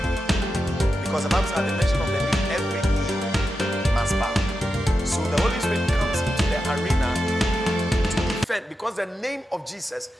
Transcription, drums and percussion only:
0.04 kick, closed hi-hat
0.17 closed hi-hat
0.29 kick, snare, closed hi-hat
0.42 closed hi-hat
0.55 closed hi-hat, high conga
0.67 closed hi-hat, high conga
0.80 kick, closed hi-hat
0.93 closed hi-hat
1.06 closed hi-hat
1.18 closed hi-hat
1.31 kick, snare, closed hi-hat
1.44 closed hi-hat
1.56 closed hi-hat
1.69 closed hi-hat
1.82 kick, closed hi-hat
1.95 closed hi-hat, high conga
2.07 closed hi-hat
2.20 closed hi-hat, high conga
2.33 kick, snare, closed hi-hat
2.45 closed hi-hat
2.58 closed hi-hat
2.71 closed hi-hat
2.83 kick, closed hi-hat
2.96 closed hi-hat
3.09 closed hi-hat
3.22 closed hi-hat
3.34 kick, snare, closed hi-hat
3.47 closed hi-hat
3.60 snare, closed hi-hat
3.73 closed hi-hat
3.85 kick, closed hi-hat
3.98 closed hi-hat
4.10 kick, closed hi-hat
4.23 closed hi-hat
4.36 kick, snare, closed hi-hat
4.49 closed hi-hat
4.61 closed hi-hat, high conga
4.74 closed hi-hat, high conga
4.87 kick, closed hi-hat
4.99 closed hi-hat
5.12 closed hi-hat
5.25 closed hi-hat
5.38 kick, snare, closed hi-hat
5.50 closed hi-hat
5.63 closed hi-hat
5.76 closed hi-hat
5.88 kick, closed hi-hat
6.01 closed hi-hat, high conga
6.14 closed hi-hat
6.27 closed hi-hat, high conga
6.39 kick, snare, closed hi-hat
6.52 closed hi-hat
6.65 closed hi-hat
6.77 closed hi-hat
6.90 kick, closed hi-hat
7.03 closed hi-hat
7.16 closed hi-hat
7.28 closed hi-hat
7.41 kick, snare, closed hi-hat
7.54 closed hi-hat
7.66 snare, closed hi-hat
7.79 closed hi-hat
7.92 kick, snare, closed hi-hat
8.05 snare, closed hi-hat
8.17 kick, snare, closed hi-hat
8.30 snare, closed hi-hat

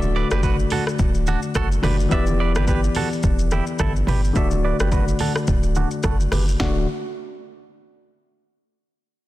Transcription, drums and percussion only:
0.02 high conga, shaker
0.31 cross-stick, high conga, shaker
0.43 kick, shaker
0.59 shaker
0.70 open hi-hat, high conga, low conga
0.87 cross-stick, shaker
0.99 kick, low conga, shaker
1.15 shaker
1.27 high conga, shaker
1.42 shaker
1.54 kick, cross-stick, high conga, shaker
1.72 shaker
1.83 cross-stick, mid tom, open hi-hat, high conga, low conga
2.00 shaker
2.11 kick, shaker
2.26 high conga, shaker
2.55 cross-stick, high conga, shaker
2.67 kick, shaker
2.84 shaker
2.95 open hi-hat, high conga, low conga
3.13 shaker
3.23 kick, low conga, shaker
3.39 shaker
3.51 cross-stick, high conga, shaker
3.67 shaker
3.79 kick, cross-stick, high conga, shaker
3.96 shaker
4.07 mid tom, open hi-hat, high conga, low conga
4.24 shaker
4.36 kick, shaker
4.51 high conga, shaker
4.80 cross-stick, high conga, shaker
4.92 kick, shaker
5.08 shaker
5.19 open hi-hat, high conga, low conga
5.36 cross-stick, shaker
5.47 kick, low conga, shaker
5.63 shaker
5.75 high conga, shaker
5.91 shaker
6.03 kick, cross-stick, high conga, shaker
6.20 shaker
6.32 cross-stick, open hi-hat, high conga, low conga, shaker
6.48 shaker
6.60 kick, snare, high conga

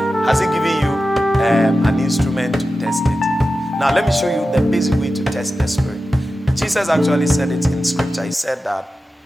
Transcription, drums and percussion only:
0.15 cajon slap
0.33 cajon bass
0.49 cajon slap
0.82 cajon bass
1.16 cajon slap
1.34 cajon bass
1.51 cajon slap
1.85 cajon bass
2.19 cajon bass, cajon slap
2.37 cajon slap
2.54 cajon slap
2.88 cajon slap
3.05 cajon bass
3.22 cajon slap
3.40 cajon bass
3.54 cajon slap
3.89 cajon slap
4.07 cajon bass
4.24 cajon slap
4.57 cajon bass
4.92 cajon bass
5.26 cajon slap
5.60 cajon bass, cajon slap
5.78 cajon bass
5.94 cajon slap
6.13 cajon bass
6.27 cajon slap
6.47 cajon bass
6.62 cajon slap
6.96 cajon slap
7.30 cajon bass
7.65 cajon bass
7.99 cajon slap

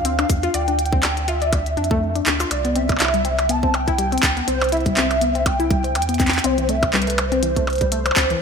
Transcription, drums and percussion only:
0.05 closed hi-hat
0.19 closed hi-hat, percussion blips
0.30 kick, closed hi-hat, cabasa
0.43 closed hi-hat
0.54 closed hi-hat
0.68 closed hi-hat
0.79 closed hi-hat
0.86 closed hi-hat
0.93 kick
1.03 clap, closed hi-hat, percussion blips
1.17 closed hi-hat
1.28 closed hi-hat
1.42 closed hi-hat
1.53 kick, closed hi-hat, percussion blips
1.66 closed hi-hat
1.77 closed hi-hat
1.84 closed hi-hat
1.91 kick
2.16 closed hi-hat
2.26 clap, closed hi-hat
2.40 closed hi-hat, cabasa, percussion blips
2.51 closed hi-hat, percussion blips
2.65 closed hi-hat
2.76 closed hi-hat
2.89 kick, closed hi-hat, percussion blips
2.92 percussion blips
2.97 clap, closed hi-hat, percussion blips
3.00 percussion blips
3.05 percussion blips
3.08 percussion blips
3.14 closed hi-hat
3.25 closed hi-hat
3.39 closed hi-hat, percussion blips
3.49 closed hi-hat
3.63 kick
3.74 closed hi-hat, percussion blips
3.88 kick, closed hi-hat
3.99 closed hi-hat
4.12 closed hi-hat
4.18 closed hi-hat
4.23 kick, clap, cabasa, percussion blips
4.37 closed hi-hat
4.48 closed hi-hat
4.62 closed hi-hat, percussion blips
4.64 closed hi-hat
4.69 closed hi-hat
4.72 closed hi-hat
4.77 closed hi-hat
4.81 closed hi-hat
4.86 kick, closed hi-hat
4.97 clap, closed hi-hat
5.11 closed hi-hat, percussion blips
5.21 closed hi-hat
5.35 closed hi-hat
5.46 kick, closed hi-hat, percussion blips
5.60 closed hi-hat
5.71 kick, closed hi-hat
5.84 closed hi-hat
5.95 closed hi-hat, percussion blips
6.02 closed hi-hat
6.09 closed hi-hat
6.14 closed hi-hat
6.20 kick, clap, closed hi-hat, cabasa
6.27 clap, closed hi-hat
6.33 clap, closed hi-hat
6.39 closed hi-hat
6.44 closed hi-hat
6.58 closed hi-hat
6.69 closed hi-hat
6.83 kick, closed hi-hat, percussion blips
6.93 clap, closed hi-hat
7.02 closed hi-hat
7.07 closed hi-hat
7.10 closed hi-hat
7.18 closed hi-hat, percussion blips
7.32 closed hi-hat
7.43 closed hi-hat
7.56 kick, closed hi-hat
7.67 closed hi-hat, percussion blips
7.70 closed hi-hat
7.73 closed hi-hat
7.75 closed hi-hat
7.78 closed hi-hat
7.81 kick, closed hi-hat
7.92 closed hi-hat
8.06 closed hi-hat, percussion blips
8.11 percussion blips
8.16 kick, clap, cabasa, percussion blips
8.23 percussion blips
8.30 closed hi-hat

